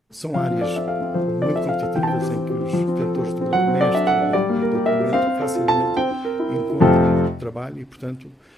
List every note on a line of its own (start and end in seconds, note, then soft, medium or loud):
0.34 1.13 F3 soft
0.34 0.62 F5 medium
0.50 0.71 C4 soft
0.61 0.85 A4 soft
0.61 0.76 D5 medium
0.76 0.98 C4 soft
0.76 0.90 E5 soft
0.88 1.11 A4 soft
0.88 1.15 F5 medium
1.01 1.24 C4 soft
1.14 1.94 F3 soft
1.14 1.42 C5 medium
1.28 1.50 A4 soft
1.42 1.64 C4 soft
1.42 1.56 D5 medium
1.56 1.78 A4 soft
1.56 1.70 E5 medium
1.69 1.91 C4 soft
1.69 1.96 F5 medium
1.83 1.96 A4 soft
1.95 2.74 E3 soft
1.95 2.03 G5 medium
2.03 2.11 A5 medium
2.08 2.31 C4 soft
2.08 3.27 G5 medium
2.22 2.44 G4 soft
2.35 2.57 C4 soft
2.50 2.71 G4 soft
2.61 2.75 C4 soft
2.73 3.50 F3 medium
2.88 3.09 C4 soft
3.01 3.23 A4 soft
3.15 3.36 C4 medium
3.27 3.49 A4 soft
3.41 3.54 C4 medium
3.53 4.31 F#3 medium
3.53 3.80 F#5 medium
3.67 3.88 C4 medium
3.81 4.02 A4 medium
3.81 3.94 D5 medium
3.95 4.15 D4 medium
3.95 4.07 E5 medium
4.07 4.29 A4 medium
4.07 4.33 F#5 medium
4.22 4.34 D4 medium
4.33 5.12 G3 medium
4.33 4.87 D5 medium
4.49 4.69 A#3 medium
4.62 4.82 A#4 medium
4.75 4.96 G4 medium
4.86 5.09 A#4 medium
4.86 5.13 E5 medium
5.00 5.13 G4 medium
5.13 5.26 C4 medium
5.13 5.68 F5 medium
5.27 5.49 C4 medium
5.42 5.63 A4 medium
5.55 5.77 F4 medium
5.68 5.91 A4 medium
5.68 5.96 A5 medium
5.82 5.96 F4 soft
5.97 6.10 C4 medium
5.97 6.82 G5 medium
6.11 6.33 C4 medium
6.25 6.48 A#4 medium
6.39 6.63 E4 soft
6.54 6.77 A#4 soft
6.70 6.83 E4 soft
6.80 7.12 F2 medium
6.80 7.13 C3 medium
6.80 7.13 A3 medium
6.80 7.13 C4 medium
6.80 7.13 F4 medium
6.80 7.13 A4 medium
6.80 7.13 A5 medium